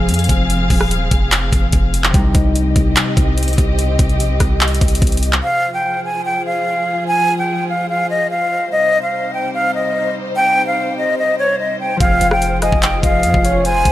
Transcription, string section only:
0.00 2.11 F3 medium
0.00 2.11 C4 medium
0.00 2.11 G#4 medium
0.00 2.11 F5 medium
2.14 5.40 C3 medium
2.14 5.40 C4 medium
2.14 5.40 G4 medium
2.14 5.40 D#5 loud
5.43 8.68 F3 medium
5.43 8.69 F4 medium
5.43 8.68 G#4 medium
5.43 13.91 C5 loud
8.72 11.97 C3 medium
8.72 11.97 G3 medium
8.72 11.97 D#4 medium
12.01 13.91 F3 medium
12.01 13.91 F4 medium
12.01 13.91 G#4 medium

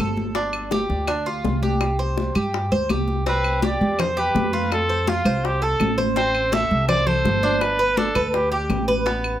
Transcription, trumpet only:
3.29 3.66 B4 loud
3.65 4.02 D5 medium
4.00 4.21 C5 medium
4.19 4.72 B4 medium
4.73 5.10 A4 loud
5.09 5.47 F4 medium
5.45 5.65 G4 medium
5.63 5.99 A4 loud
6.17 6.55 C5 loud
6.54 6.88 E5 loud
6.88 7.08 D5 loud
7.07 7.63 C5 loud
7.61 7.99 B4 loud
7.97 8.29 A4 medium
8.30 8.36 A4 medium
8.34 8.51 G4 medium
8.52 8.86 G4 medium

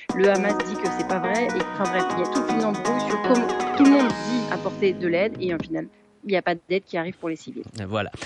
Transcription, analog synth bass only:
0.09 0.19 B1 loud
0.49 0.79 B1 loud
0.84 1.16 B1 loud
1.24 1.75 B1 medium
1.74 1.81 F#1 medium
2.10 2.19 G#1 loud
2.49 2.79 G#1 loud
2.85 3.16 G#1 loud
3.24 3.75 G#1 loud
3.74 3.81 G#2 loud
4.10 5.56 G#1 loud

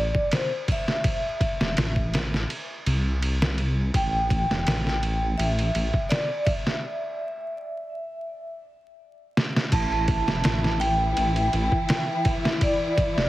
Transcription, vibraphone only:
0.00 0.35 D5 medium
0.33 0.49 C5 medium
0.72 2.11 E5 loud
3.96 5.43 G5 loud
5.38 6.06 E5 loud
6.09 6.47 D5 medium
6.45 8.59 E5 medium
9.73 10.77 A5 loud
10.80 12.29 G5 loud
12.25 12.62 E5 medium
12.63 13.28 D5 medium

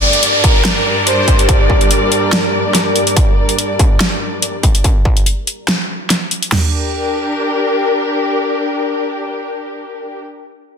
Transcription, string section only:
0.00 4.80 G2 medium
0.00 4.80 G3 medium
0.00 4.80 D4 medium
0.00 4.80 A#4 medium
0.00 4.80 D5 medium
6.52 10.19 D4 medium
6.52 10.19 G4 medium
6.52 10.19 A#4 medium

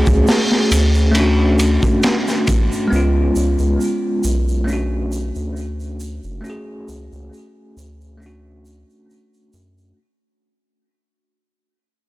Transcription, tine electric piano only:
0.00 1.05 A3 medium
0.00 1.07 C#4 medium
0.00 1.08 F#4 medium
0.00 1.09 G#4 medium
1.12 2.82 A3 medium
1.12 2.83 C#4 medium
1.17 2.84 D4 medium
1.17 2.86 F#4 medium
2.88 4.58 G#3 medium
2.88 4.59 B3 medium
2.93 4.61 C#4 medium
2.93 4.62 F4 medium
4.64 6.34 A3 medium
4.64 6.36 C#4 medium
4.70 6.37 D4 medium
4.70 6.39 F#4 medium
6.41 8.11 A3 medium
6.41 8.13 C#4 medium
6.47 8.14 F#4 medium
6.47 8.15 G#4 medium
8.18 9.87 A3 medium
8.18 9.89 C#4 medium
8.23 9.90 D4 medium
8.23 9.92 F#4 medium

